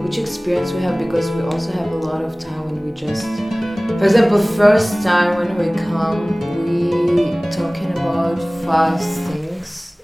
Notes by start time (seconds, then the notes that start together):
Already playing: D3 G#3 G#4 B4
0.00 E4
0.30 D4
0.56 C#3 E4 A4
0.88 A3 E4
1.16 E3 E4 A4
1.52 B3
1.84 E4 G#4
2.16 B3
2.45 E4
2.75 B3
3.07 A2 C#5
3.22 A3 E4
3.38 A3 D5
3.51 A3 E4 C#5
3.62 B4
3.76 A3 E4 C#5
3.89 E3 A4
4.05 A3 E4 B4
4.19 A3 A4
4.35 A3 E4
4.50 E3
4.64 A3 E4
4.77 A2 F#4
4.91 G#3 D4
5.06 G#3
5.19 G#3 D4
5.32 E4
5.44 G#3 D4
5.59 E3
5.73 G#3 D4
5.86 G#3
6.02 G#3 D4
6.12 E3 G#4
6.28 G#3 D4
6.41 C#3 A4
6.52 E3 C#4
6.67 E3
6.80 E3 C#4
6.92 B4
7.07 E3 C#4 C#5
7.17 C#4 D5
7.32 E3 C#4
7.43 E3 C#5
7.57 E3 C#4
7.72 C#4
7.84 E3 C#4
7.96 C#3 B4
8.13 F3 C#4
8.24 F3
8.36 F3 C#4
8.62 F3 C#4
8.73 C#4
8.86 F3 C#4
9.00 F3 G#4
9.15 F3 C#4
9.25 C#4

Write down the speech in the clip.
which experience we have because we also have a lot of time when we just, for example, first time when we come, we talking about five things